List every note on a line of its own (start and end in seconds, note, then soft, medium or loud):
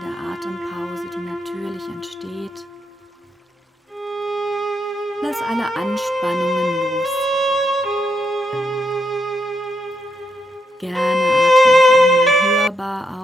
0.00 2.57 F4 medium
3.91 5.28 G#4 medium
5.33 5.76 A#4 medium
5.75 7.04 C5 medium
7.04 7.88 C#5 medium
7.87 10.48 G#4 medium
10.95 12.23 C5 loud
12.27 12.68 D5 loud